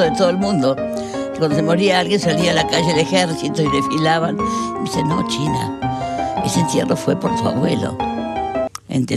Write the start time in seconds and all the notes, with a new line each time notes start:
0.04 A#3 G5
0.22 C#4
0.41 G4 F5
0.59 C#4
0.78 A#3 D#5
0.96 G4
1.14 C#4 C#5
1.32 G4
1.50 G#3 D#5
1.69 D#4
1.87 G#4
2.05 C4
2.22 G#3 F5
2.32 D#5
2.40 D#4 C#5
2.49 D#5
2.58 G#4 G#5
2.76 C4 A#5
2.94 C#3 G#5
3.12 C#4
3.31 F4
3.49 G#3
3.66 C#3 C#6
3.85 C#4
4.04 F4
4.22 G#3
4.39 A#3 C#6
4.58 F4
4.75 G4
4.93 C#4 A#5
5.11 A#3 C6
5.29 F4
5.47 G4 A#5
5.65 C#4
5.82 C3 G5
6.01 C4 F5
6.18 E4 G5
6.37 G3 G#5
6.54 C3 A#5
6.74 C4
6.90 E4
7.09 G3
7.27 A#3 A#5
7.45 E4
7.64 G4
7.82 C4
8.00 A#3 G#5
8.18 E4
8.36 G4 G5
8.54 C4 E5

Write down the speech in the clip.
de todo el mundo. Cuando se moría alguien salía a la calle el ejército y le filaban. Y me dice, no, China, ese entierro fue por tu abuelo. Entre